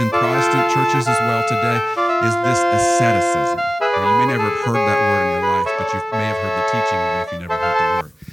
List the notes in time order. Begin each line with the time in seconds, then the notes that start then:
Already playing: C5
0.12 F4 A4 D5
0.23 E5
0.34 G5
0.58 F5
0.70 A5
0.94 G5
1.06 A4 F5
1.75 G5
1.97 F4 D5
2.09 E5
2.21 F5
2.43 F4 C5
3.57 F5
3.81 G#4 B4 E5
3.93 D5
4.05 B4
4.28 C#5
4.39 A4
4.63 B4
4.74 G#4 C#5
5.43 B4
5.66 A4 C#5 E5
5.77 D5
5.89 C#5
6.12 A4 C#5 E5
7.27 D5
7.49 A4 C5 E5
7.62 F5
7.75 A5
7.98 G5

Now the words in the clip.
in Protestant churches as well today, is this asceticism. Now, you may never have heard that word in your life, but you may have heard the teaching even if you never heard the word.